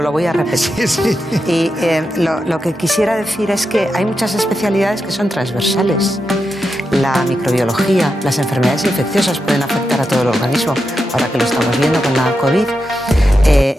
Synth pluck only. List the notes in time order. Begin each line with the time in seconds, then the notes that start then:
Already playing: G4
0.34 F4
0.98 G4
2.90 D5
3.75 C5
4.39 A4
6.30 G3 G4
7.15 F3 F4
7.79 G3 G4
9.71 A#3 A#4
10.56 A#3 A#4
11.41 A#3 A#4
11.83 A#3 A#4
12.26 A#3 A#4
12.47 A#3 A#4
12.68 A#3 A#4
12.90 A#3 A#4